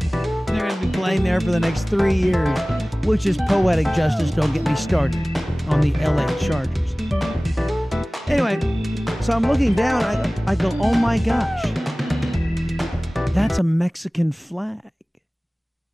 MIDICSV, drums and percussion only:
0, 0, Header, 1, 2, 480
1, 0, Start_track
1, 0, Tempo, 465116
1, 1211, Time_signature, 4, 2, 24, 8
1, 14023, End_track
2, 0, Start_track
2, 0, Title_t, "Drums"
2, 9, Note_on_c, 9, 42, 78
2, 11, Note_on_c, 9, 36, 96
2, 11, Note_on_c, 9, 46, 82
2, 112, Note_off_c, 9, 42, 0
2, 114, Note_off_c, 9, 46, 0
2, 115, Note_off_c, 9, 36, 0
2, 136, Note_on_c, 9, 38, 47
2, 136, Note_on_c, 9, 42, 41
2, 239, Note_off_c, 9, 42, 0
2, 240, Note_off_c, 9, 38, 0
2, 249, Note_on_c, 9, 51, 85
2, 250, Note_on_c, 9, 42, 33
2, 352, Note_off_c, 9, 51, 0
2, 354, Note_off_c, 9, 42, 0
2, 490, Note_on_c, 9, 51, 73
2, 491, Note_on_c, 9, 42, 84
2, 593, Note_off_c, 9, 51, 0
2, 595, Note_off_c, 9, 42, 0
2, 617, Note_on_c, 9, 42, 44
2, 720, Note_off_c, 9, 42, 0
2, 729, Note_on_c, 9, 39, 113
2, 729, Note_on_c, 9, 42, 33
2, 729, Note_on_c, 9, 51, 90
2, 832, Note_off_c, 9, 39, 0
2, 832, Note_off_c, 9, 42, 0
2, 832, Note_off_c, 9, 51, 0
2, 856, Note_on_c, 9, 51, 46
2, 959, Note_off_c, 9, 51, 0
2, 968, Note_on_c, 9, 42, 83
2, 969, Note_on_c, 9, 38, 122
2, 969, Note_on_c, 9, 51, 74
2, 1071, Note_off_c, 9, 42, 0
2, 1073, Note_off_c, 9, 38, 0
2, 1073, Note_off_c, 9, 51, 0
2, 1094, Note_on_c, 9, 42, 45
2, 1197, Note_off_c, 9, 42, 0
2, 1209, Note_on_c, 9, 42, 35
2, 1209, Note_on_c, 9, 51, 87
2, 1210, Note_on_c, 9, 36, 110
2, 1312, Note_off_c, 9, 42, 0
2, 1312, Note_off_c, 9, 51, 0
2, 1314, Note_off_c, 9, 36, 0
2, 1449, Note_on_c, 9, 42, 73
2, 1450, Note_on_c, 9, 51, 70
2, 1552, Note_off_c, 9, 42, 0
2, 1553, Note_off_c, 9, 51, 0
2, 1575, Note_on_c, 9, 42, 43
2, 1577, Note_on_c, 9, 51, 44
2, 1678, Note_off_c, 9, 42, 0
2, 1680, Note_off_c, 9, 51, 0
2, 1690, Note_on_c, 9, 38, 120
2, 1690, Note_on_c, 9, 39, 110
2, 1690, Note_on_c, 9, 42, 33
2, 1690, Note_on_c, 9, 51, 90
2, 1793, Note_off_c, 9, 38, 0
2, 1793, Note_off_c, 9, 39, 0
2, 1793, Note_off_c, 9, 42, 0
2, 1793, Note_off_c, 9, 51, 0
2, 1930, Note_on_c, 9, 42, 80
2, 1930, Note_on_c, 9, 51, 67
2, 2033, Note_off_c, 9, 42, 0
2, 2033, Note_off_c, 9, 51, 0
2, 2056, Note_on_c, 9, 38, 51
2, 2056, Note_on_c, 9, 42, 41
2, 2159, Note_off_c, 9, 38, 0
2, 2159, Note_off_c, 9, 42, 0
2, 2169, Note_on_c, 9, 42, 35
2, 2170, Note_on_c, 9, 51, 87
2, 2171, Note_on_c, 9, 36, 102
2, 2272, Note_off_c, 9, 42, 0
2, 2273, Note_off_c, 9, 51, 0
2, 2274, Note_off_c, 9, 36, 0
2, 2297, Note_on_c, 9, 38, 54
2, 2400, Note_off_c, 9, 38, 0
2, 2410, Note_on_c, 9, 42, 79
2, 2411, Note_on_c, 9, 36, 97
2, 2411, Note_on_c, 9, 51, 72
2, 2513, Note_off_c, 9, 42, 0
2, 2514, Note_off_c, 9, 36, 0
2, 2514, Note_off_c, 9, 51, 0
2, 2537, Note_on_c, 9, 38, 41
2, 2537, Note_on_c, 9, 42, 42
2, 2640, Note_off_c, 9, 42, 0
2, 2641, Note_off_c, 9, 38, 0
2, 2650, Note_on_c, 9, 38, 120
2, 2650, Note_on_c, 9, 39, 110
2, 2650, Note_on_c, 9, 42, 32
2, 2650, Note_on_c, 9, 51, 88
2, 2753, Note_off_c, 9, 38, 0
2, 2753, Note_off_c, 9, 39, 0
2, 2753, Note_off_c, 9, 42, 0
2, 2753, Note_off_c, 9, 51, 0
2, 2778, Note_on_c, 9, 38, 42
2, 2881, Note_off_c, 9, 38, 0
2, 2888, Note_on_c, 9, 42, 80
2, 2891, Note_on_c, 9, 51, 73
2, 2991, Note_off_c, 9, 42, 0
2, 2994, Note_off_c, 9, 51, 0
2, 3015, Note_on_c, 9, 42, 43
2, 3118, Note_off_c, 9, 42, 0
2, 3129, Note_on_c, 9, 51, 90
2, 3130, Note_on_c, 9, 36, 112
2, 3131, Note_on_c, 9, 42, 33
2, 3232, Note_off_c, 9, 51, 0
2, 3234, Note_off_c, 9, 36, 0
2, 3234, Note_off_c, 9, 42, 0
2, 3369, Note_on_c, 9, 42, 73
2, 3370, Note_on_c, 9, 51, 68
2, 3472, Note_off_c, 9, 42, 0
2, 3473, Note_off_c, 9, 51, 0
2, 3495, Note_on_c, 9, 42, 42
2, 3497, Note_on_c, 9, 36, 95
2, 3598, Note_off_c, 9, 42, 0
2, 3600, Note_off_c, 9, 36, 0
2, 3609, Note_on_c, 9, 39, 111
2, 3609, Note_on_c, 9, 42, 30
2, 3611, Note_on_c, 9, 38, 120
2, 3611, Note_on_c, 9, 51, 92
2, 3713, Note_off_c, 9, 39, 0
2, 3713, Note_off_c, 9, 42, 0
2, 3714, Note_off_c, 9, 38, 0
2, 3714, Note_off_c, 9, 51, 0
2, 3850, Note_on_c, 9, 42, 73
2, 3850, Note_on_c, 9, 46, 78
2, 3851, Note_on_c, 9, 36, 95
2, 3953, Note_off_c, 9, 42, 0
2, 3954, Note_off_c, 9, 36, 0
2, 3954, Note_off_c, 9, 46, 0
2, 3975, Note_on_c, 9, 42, 40
2, 3977, Note_on_c, 9, 38, 47
2, 4078, Note_off_c, 9, 42, 0
2, 4080, Note_off_c, 9, 38, 0
2, 4090, Note_on_c, 9, 51, 87
2, 4091, Note_on_c, 9, 42, 32
2, 4193, Note_off_c, 9, 51, 0
2, 4194, Note_off_c, 9, 42, 0
2, 4330, Note_on_c, 9, 42, 77
2, 4330, Note_on_c, 9, 51, 71
2, 4433, Note_off_c, 9, 42, 0
2, 4433, Note_off_c, 9, 51, 0
2, 4455, Note_on_c, 9, 42, 39
2, 4559, Note_off_c, 9, 42, 0
2, 4569, Note_on_c, 9, 39, 114
2, 4569, Note_on_c, 9, 42, 31
2, 4570, Note_on_c, 9, 51, 87
2, 4672, Note_off_c, 9, 39, 0
2, 4672, Note_off_c, 9, 42, 0
2, 4673, Note_off_c, 9, 51, 0
2, 4698, Note_on_c, 9, 51, 46
2, 4801, Note_off_c, 9, 51, 0
2, 4809, Note_on_c, 9, 42, 76
2, 4811, Note_on_c, 9, 38, 125
2, 4811, Note_on_c, 9, 51, 72
2, 4913, Note_off_c, 9, 42, 0
2, 4914, Note_off_c, 9, 38, 0
2, 4914, Note_off_c, 9, 51, 0
2, 4936, Note_on_c, 9, 42, 42
2, 5039, Note_off_c, 9, 42, 0
2, 5050, Note_on_c, 9, 51, 92
2, 5051, Note_on_c, 9, 36, 108
2, 5051, Note_on_c, 9, 42, 30
2, 5154, Note_off_c, 9, 36, 0
2, 5154, Note_off_c, 9, 42, 0
2, 5154, Note_off_c, 9, 51, 0
2, 5290, Note_on_c, 9, 42, 66
2, 5290, Note_on_c, 9, 51, 69
2, 5393, Note_off_c, 9, 51, 0
2, 5394, Note_off_c, 9, 42, 0
2, 5416, Note_on_c, 9, 42, 40
2, 5416, Note_on_c, 9, 51, 46
2, 5519, Note_off_c, 9, 42, 0
2, 5520, Note_off_c, 9, 51, 0
2, 5529, Note_on_c, 9, 38, 123
2, 5529, Note_on_c, 9, 51, 95
2, 5532, Note_on_c, 9, 39, 107
2, 5532, Note_on_c, 9, 42, 29
2, 5632, Note_off_c, 9, 38, 0
2, 5632, Note_off_c, 9, 51, 0
2, 5636, Note_off_c, 9, 39, 0
2, 5636, Note_off_c, 9, 42, 0
2, 5771, Note_on_c, 9, 42, 70
2, 5771, Note_on_c, 9, 51, 68
2, 5874, Note_off_c, 9, 42, 0
2, 5874, Note_off_c, 9, 51, 0
2, 5895, Note_on_c, 9, 42, 39
2, 5896, Note_on_c, 9, 38, 48
2, 5998, Note_off_c, 9, 42, 0
2, 6000, Note_off_c, 9, 38, 0
2, 6009, Note_on_c, 9, 51, 84
2, 6010, Note_on_c, 9, 42, 31
2, 6011, Note_on_c, 9, 36, 113
2, 6112, Note_off_c, 9, 51, 0
2, 6113, Note_off_c, 9, 42, 0
2, 6114, Note_off_c, 9, 36, 0
2, 6136, Note_on_c, 9, 38, 55
2, 6239, Note_off_c, 9, 38, 0
2, 6250, Note_on_c, 9, 42, 77
2, 6250, Note_on_c, 9, 51, 71
2, 6251, Note_on_c, 9, 36, 97
2, 6353, Note_off_c, 9, 42, 0
2, 6353, Note_off_c, 9, 51, 0
2, 6354, Note_off_c, 9, 36, 0
2, 6375, Note_on_c, 9, 38, 39
2, 6376, Note_on_c, 9, 42, 39
2, 6479, Note_off_c, 9, 38, 0
2, 6479, Note_off_c, 9, 42, 0
2, 6489, Note_on_c, 9, 38, 120
2, 6489, Note_on_c, 9, 39, 106
2, 6489, Note_on_c, 9, 42, 30
2, 6489, Note_on_c, 9, 51, 87
2, 6593, Note_off_c, 9, 38, 0
2, 6593, Note_off_c, 9, 39, 0
2, 6593, Note_off_c, 9, 42, 0
2, 6593, Note_off_c, 9, 51, 0
2, 6617, Note_on_c, 9, 38, 43
2, 6721, Note_off_c, 9, 38, 0
2, 6729, Note_on_c, 9, 42, 73
2, 6730, Note_on_c, 9, 51, 73
2, 6832, Note_off_c, 9, 42, 0
2, 6833, Note_off_c, 9, 51, 0
2, 6857, Note_on_c, 9, 42, 41
2, 6960, Note_off_c, 9, 42, 0
2, 6971, Note_on_c, 9, 36, 107
2, 6971, Note_on_c, 9, 42, 31
2, 6971, Note_on_c, 9, 51, 91
2, 7074, Note_off_c, 9, 42, 0
2, 7074, Note_off_c, 9, 51, 0
2, 7075, Note_off_c, 9, 36, 0
2, 7211, Note_on_c, 9, 42, 69
2, 7211, Note_on_c, 9, 51, 70
2, 7314, Note_off_c, 9, 42, 0
2, 7314, Note_off_c, 9, 51, 0
2, 7336, Note_on_c, 9, 42, 40
2, 7337, Note_on_c, 9, 36, 100
2, 7440, Note_off_c, 9, 36, 0
2, 7440, Note_off_c, 9, 42, 0
2, 7450, Note_on_c, 9, 39, 101
2, 7450, Note_on_c, 9, 42, 31
2, 7452, Note_on_c, 9, 38, 121
2, 7452, Note_on_c, 9, 51, 91
2, 7554, Note_off_c, 9, 39, 0
2, 7554, Note_off_c, 9, 42, 0
2, 7555, Note_off_c, 9, 38, 0
2, 7555, Note_off_c, 9, 51, 0
2, 7691, Note_on_c, 9, 36, 94
2, 7691, Note_on_c, 9, 42, 71
2, 7691, Note_on_c, 9, 46, 82
2, 7794, Note_off_c, 9, 36, 0
2, 7794, Note_off_c, 9, 42, 0
2, 7794, Note_off_c, 9, 46, 0
2, 7816, Note_on_c, 9, 42, 37
2, 7818, Note_on_c, 9, 38, 49
2, 7919, Note_off_c, 9, 42, 0
2, 7921, Note_off_c, 9, 38, 0
2, 7929, Note_on_c, 9, 42, 32
2, 7931, Note_on_c, 9, 51, 87
2, 8033, Note_off_c, 9, 42, 0
2, 8035, Note_off_c, 9, 51, 0
2, 8167, Note_on_c, 9, 42, 72
2, 8172, Note_on_c, 9, 51, 71
2, 8271, Note_off_c, 9, 42, 0
2, 8275, Note_off_c, 9, 51, 0
2, 8292, Note_on_c, 9, 42, 37
2, 8396, Note_off_c, 9, 42, 0
2, 8406, Note_on_c, 9, 39, 106
2, 8406, Note_on_c, 9, 42, 31
2, 8411, Note_on_c, 9, 51, 92
2, 8510, Note_off_c, 9, 39, 0
2, 8510, Note_off_c, 9, 42, 0
2, 8514, Note_off_c, 9, 51, 0
2, 8537, Note_on_c, 9, 51, 46
2, 8640, Note_off_c, 9, 51, 0
2, 8648, Note_on_c, 9, 42, 74
2, 8650, Note_on_c, 9, 38, 121
2, 8650, Note_on_c, 9, 51, 74
2, 8751, Note_off_c, 9, 42, 0
2, 8754, Note_off_c, 9, 38, 0
2, 8754, Note_off_c, 9, 51, 0
2, 8774, Note_on_c, 9, 42, 39
2, 8877, Note_off_c, 9, 42, 0
2, 8888, Note_on_c, 9, 42, 31
2, 8891, Note_on_c, 9, 36, 107
2, 8891, Note_on_c, 9, 51, 92
2, 8991, Note_off_c, 9, 42, 0
2, 8994, Note_off_c, 9, 36, 0
2, 8994, Note_off_c, 9, 51, 0
2, 9128, Note_on_c, 9, 42, 70
2, 9129, Note_on_c, 9, 51, 68
2, 9231, Note_off_c, 9, 42, 0
2, 9232, Note_off_c, 9, 51, 0
2, 9253, Note_on_c, 9, 42, 41
2, 9255, Note_on_c, 9, 51, 44
2, 9357, Note_off_c, 9, 42, 0
2, 9358, Note_off_c, 9, 51, 0
2, 9369, Note_on_c, 9, 38, 123
2, 9369, Note_on_c, 9, 39, 101
2, 9369, Note_on_c, 9, 42, 29
2, 9369, Note_on_c, 9, 51, 94
2, 9472, Note_off_c, 9, 38, 0
2, 9472, Note_off_c, 9, 39, 0
2, 9472, Note_off_c, 9, 42, 0
2, 9472, Note_off_c, 9, 51, 0
2, 9608, Note_on_c, 9, 51, 68
2, 9610, Note_on_c, 9, 42, 75
2, 9712, Note_off_c, 9, 51, 0
2, 9713, Note_off_c, 9, 42, 0
2, 9734, Note_on_c, 9, 38, 52
2, 9736, Note_on_c, 9, 42, 38
2, 9837, Note_off_c, 9, 38, 0
2, 9839, Note_off_c, 9, 42, 0
2, 9848, Note_on_c, 9, 51, 86
2, 9849, Note_on_c, 9, 36, 111
2, 9849, Note_on_c, 9, 42, 32
2, 9952, Note_off_c, 9, 51, 0
2, 9953, Note_off_c, 9, 36, 0
2, 9953, Note_off_c, 9, 42, 0
2, 9976, Note_on_c, 9, 38, 55
2, 10079, Note_off_c, 9, 38, 0
2, 10089, Note_on_c, 9, 42, 73
2, 10193, Note_off_c, 9, 42, 0
2, 10216, Note_on_c, 9, 42, 40
2, 10320, Note_off_c, 9, 42, 0
2, 10330, Note_on_c, 9, 38, 124
2, 10330, Note_on_c, 9, 39, 106
2, 10330, Note_on_c, 9, 42, 32
2, 10330, Note_on_c, 9, 51, 92
2, 10433, Note_off_c, 9, 38, 0
2, 10433, Note_off_c, 9, 39, 0
2, 10433, Note_off_c, 9, 42, 0
2, 10433, Note_off_c, 9, 51, 0
2, 10457, Note_on_c, 9, 38, 44
2, 10560, Note_off_c, 9, 38, 0
2, 10570, Note_on_c, 9, 42, 75
2, 10572, Note_on_c, 9, 38, 114
2, 10572, Note_on_c, 9, 51, 84
2, 10673, Note_off_c, 9, 42, 0
2, 10675, Note_off_c, 9, 38, 0
2, 10675, Note_off_c, 9, 51, 0
2, 10696, Note_on_c, 9, 42, 43
2, 10799, Note_off_c, 9, 42, 0
2, 10810, Note_on_c, 9, 42, 33
2, 10811, Note_on_c, 9, 36, 85
2, 10812, Note_on_c, 9, 46, 72
2, 10914, Note_off_c, 9, 36, 0
2, 10914, Note_off_c, 9, 42, 0
2, 10915, Note_off_c, 9, 46, 0
2, 10938, Note_on_c, 9, 38, 110
2, 10938, Note_on_c, 9, 51, 83
2, 11041, Note_off_c, 9, 38, 0
2, 11041, Note_off_c, 9, 51, 0
2, 11049, Note_on_c, 9, 42, 73
2, 11153, Note_off_c, 9, 42, 0
2, 11175, Note_on_c, 9, 42, 44
2, 11177, Note_on_c, 9, 36, 89
2, 11177, Note_on_c, 9, 46, 74
2, 11278, Note_off_c, 9, 42, 0
2, 11280, Note_off_c, 9, 36, 0
2, 11280, Note_off_c, 9, 46, 0
2, 11288, Note_on_c, 9, 39, 101
2, 11288, Note_on_c, 9, 42, 33
2, 11291, Note_on_c, 9, 38, 125
2, 11291, Note_on_c, 9, 51, 92
2, 11391, Note_off_c, 9, 39, 0
2, 11391, Note_off_c, 9, 42, 0
2, 11394, Note_off_c, 9, 38, 0
2, 11394, Note_off_c, 9, 51, 0
2, 11528, Note_on_c, 9, 42, 76
2, 11531, Note_on_c, 9, 36, 101
2, 11531, Note_on_c, 9, 46, 83
2, 11631, Note_off_c, 9, 42, 0
2, 11634, Note_off_c, 9, 36, 0
2, 11634, Note_off_c, 9, 46, 0
2, 11654, Note_on_c, 9, 42, 40
2, 11656, Note_on_c, 9, 38, 48
2, 11757, Note_off_c, 9, 42, 0
2, 11759, Note_off_c, 9, 38, 0
2, 11770, Note_on_c, 9, 42, 33
2, 11770, Note_on_c, 9, 51, 87
2, 11873, Note_off_c, 9, 42, 0
2, 11873, Note_off_c, 9, 51, 0
2, 12009, Note_on_c, 9, 38, 105
2, 12009, Note_on_c, 9, 51, 83
2, 12011, Note_on_c, 9, 42, 78
2, 12112, Note_off_c, 9, 38, 0
2, 12112, Note_off_c, 9, 51, 0
2, 12114, Note_off_c, 9, 42, 0
2, 12134, Note_on_c, 9, 38, 108
2, 12134, Note_on_c, 9, 51, 83
2, 12135, Note_on_c, 9, 42, 41
2, 12237, Note_off_c, 9, 38, 0
2, 12237, Note_off_c, 9, 51, 0
2, 12238, Note_off_c, 9, 42, 0
2, 12249, Note_on_c, 9, 38, 107
2, 12249, Note_on_c, 9, 39, 101
2, 12249, Note_on_c, 9, 42, 34
2, 12249, Note_on_c, 9, 51, 77
2, 12352, Note_off_c, 9, 38, 0
2, 12352, Note_off_c, 9, 51, 0
2, 12353, Note_off_c, 9, 39, 0
2, 12353, Note_off_c, 9, 42, 0
2, 12376, Note_on_c, 9, 38, 114
2, 12376, Note_on_c, 9, 51, 84
2, 12479, Note_off_c, 9, 38, 0
2, 12479, Note_off_c, 9, 51, 0
2, 12489, Note_on_c, 9, 42, 80
2, 12492, Note_on_c, 9, 38, 111
2, 12492, Note_on_c, 9, 51, 81
2, 12593, Note_off_c, 9, 42, 0
2, 12595, Note_off_c, 9, 38, 0
2, 12595, Note_off_c, 9, 51, 0
2, 12614, Note_on_c, 9, 42, 43
2, 12617, Note_on_c, 9, 38, 107
2, 12617, Note_on_c, 9, 51, 80
2, 12718, Note_off_c, 9, 42, 0
2, 12721, Note_off_c, 9, 38, 0
2, 12721, Note_off_c, 9, 51, 0
2, 12730, Note_on_c, 9, 42, 35
2, 12732, Note_on_c, 9, 36, 108
2, 12732, Note_on_c, 9, 51, 88
2, 12833, Note_off_c, 9, 42, 0
2, 12835, Note_off_c, 9, 36, 0
2, 12835, Note_off_c, 9, 51, 0
2, 12970, Note_on_c, 9, 42, 73
2, 12971, Note_on_c, 9, 51, 72
2, 13073, Note_off_c, 9, 42, 0
2, 13075, Note_off_c, 9, 51, 0
2, 13095, Note_on_c, 9, 42, 45
2, 13096, Note_on_c, 9, 51, 44
2, 13199, Note_off_c, 9, 42, 0
2, 13199, Note_off_c, 9, 51, 0
2, 13211, Note_on_c, 9, 38, 120
2, 13211, Note_on_c, 9, 39, 107
2, 13211, Note_on_c, 9, 42, 31
2, 13211, Note_on_c, 9, 51, 94
2, 13314, Note_off_c, 9, 38, 0
2, 13314, Note_off_c, 9, 39, 0
2, 13314, Note_off_c, 9, 42, 0
2, 13314, Note_off_c, 9, 51, 0
2, 13451, Note_on_c, 9, 42, 81
2, 13451, Note_on_c, 9, 51, 67
2, 13554, Note_off_c, 9, 51, 0
2, 13555, Note_off_c, 9, 42, 0
2, 13577, Note_on_c, 9, 42, 42
2, 13578, Note_on_c, 9, 38, 51
2, 13681, Note_off_c, 9, 42, 0
2, 13682, Note_off_c, 9, 38, 0
2, 13692, Note_on_c, 9, 42, 35
2, 13692, Note_on_c, 9, 51, 87
2, 13693, Note_on_c, 9, 36, 111
2, 13795, Note_off_c, 9, 42, 0
2, 13795, Note_off_c, 9, 51, 0
2, 13796, Note_off_c, 9, 36, 0
2, 13819, Note_on_c, 9, 38, 55
2, 13922, Note_off_c, 9, 38, 0
2, 13931, Note_on_c, 9, 42, 80
2, 13932, Note_on_c, 9, 51, 72
2, 13933, Note_on_c, 9, 36, 97
2, 14023, Note_off_c, 9, 36, 0
2, 14023, Note_off_c, 9, 42, 0
2, 14023, Note_off_c, 9, 51, 0
2, 14023, End_track
0, 0, End_of_file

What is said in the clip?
They're going to be playing there for the next three years, which is poetic justice. Don't get me started on the LA Chargers. Anyway, so I'm looking down. I, I go, oh my gosh, that's a Mexican flag.